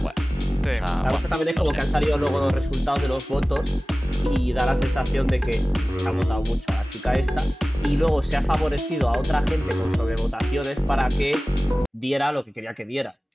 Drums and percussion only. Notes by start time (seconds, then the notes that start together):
0.07 shaker
0.17 kick, snare, shaker
0.30 shaker
0.40 open hi-hat, shaker
0.54 shaker
0.64 kick, shaker
0.77 shaker
0.86 open hi-hat, shaker
1.00 shaker
1.10 kick, snare, shaker
1.23 shaker
1.33 open hi-hat, shaker
1.47 shaker
1.57 kick, shaker
1.69 cross-stick, shaker
1.80 open hi-hat, shaker
1.94 shaker
2.03 kick, snare, shaker
2.17 shaker
2.27 cross-stick, open hi-hat, shaker
2.40 shaker
2.50 kick, shaker
2.63 shaker
2.72 open hi-hat, shaker
2.87 shaker
2.96 kick, snare, shaker
3.09 shaker
3.20 open hi-hat, shaker
3.33 shaker
3.43 kick, shaker
3.56 cross-stick, shaker
3.66 open hi-hat, shaker
3.79 shaker
3.89 kick, snare, shaker
4.03 shaker
4.12 open hi-hat, shaker
4.26 shaker
4.36 kick, shaker
4.49 shaker
4.59 open hi-hat, shaker
4.73 shaker
4.82 kick, snare, shaker
4.96 shaker
5.06 open hi-hat, shaker
5.19 shaker
5.29 kick, shaker
5.42 cross-stick, shaker
5.52 open hi-hat, shaker
5.66 shaker
5.75 kick, snare, shaker
5.89 shaker
5.99 open hi-hat, shaker
6.12 shaker
6.22 kick, shaker
6.36 shaker
6.45 open hi-hat, shaker
6.58 shaker
6.68 kick, snare, shaker
6.82 shaker
6.91 open hi-hat, shaker
7.06 shaker
7.15 kick, shaker
7.28 cross-stick, shaker
7.38 open hi-hat, shaker
7.51 shaker
7.61 kick, snare, shaker
7.74 shaker
7.85 cross-stick, open hi-hat, shaker
7.97 shaker
8.08 kick, shaker
8.21 shaker
8.31 open hi-hat, shaker
8.44 shaker
8.54 kick, snare, shaker
8.68 shaker
8.78 open hi-hat, shaker
8.91 shaker
9.01 kick, shaker
9.14 cross-stick, shaker
9.24 open hi-hat, shaker
9.37 shaker
9.47 kick, snare, shaker
9.60 shaker
9.70 cross-stick, open hi-hat, shaker
9.84 shaker
9.94 kick, shaker
10.07 shaker
10.17 open hi-hat, shaker
10.30 shaker
10.41 kick, snare, shaker
10.54 shaker
10.64 open hi-hat, shaker
10.77 shaker
10.87 shaker
11.01 cross-stick, shaker
11.10 open hi-hat, shaker
11.24 shaker
11.34 snare, shaker
11.47 shaker
11.57 open hi-hat, shaker
11.70 shaker
11.80 shaker